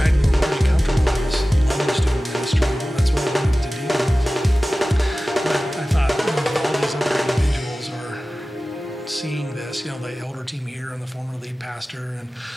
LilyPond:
<<
  \new Staff \with { instrumentName = "Ambient pad" } { \time 4/4 \key f \minor \tempo 4 = 164 << { c''1 | f''1~ | f''1~ | f''1~ |
f''1 | <ees' f' aes' c''>1~ | <ees' f' aes' c''>1 | } \\ { <ees' f' aes'>1~ | <ees' f' aes'>1~ | <ees' f' aes'>1~ | <ees' f' aes'>1~ |
<ees' f' aes'>1 | r1 | r1 | } >> }
  \new Staff \with { instrumentName = "808-style bass" } { \clef bass \time 4/4 \key f \minor f,,4 r8 c,8 ees,,4. aes,,8 | r1 | r1 | r1 |
r1 | r1 | r1 | }
  \new DrumStaff \with { instrumentName = "Drums" } \drummode { \time 4/4 <bd cymr>8 <bd cymr>16 sn16 <cymr sn>16 sn16 cymr8 cymr16 sn16 <bd cymr>16 sn16 cymr8 <cymr sn>8 | <bd cymr>8 <hho sn>16 sn16 <cymr sn>16 bd16 <cymr sn>8 cymr16 sn16 cymr16 bd16 <cymr sn>8 cymr8 | <bd cymr>8 <hho sn>16 sn16 <cymr sn>16 bd16 cymr8 cymr8 <cymr sn>32 <cymr sn>32 <cymr sn>16 <bd cymr>8 <hho sn>16 sn16 | <bd cymr>8 <hho sn>16 sn16 <cymr sn>16 bd16 <cymr sn>8 cymr16 sn16 <cymr sn>16 <cymr sn>32 <cymr sn>32 <cymr sn>8 cymr8 |
<bd cymr>8 <cymr sn>16 <cymr sn>16 <cymr sn>16 <cymr sn>16 <cymr sn>16 <cymr sn>16 <cymr sn>16 <cymr sn>16 <cymr sn>8 <cymr sn>32 <cymr sn>32 <cymr sn>32 <cymr sn>32 <cymr sn>16 <cymr sn>16 | <cymc bd>4 r4 r4 r4 | r4 r4 r4 r4 | }
>>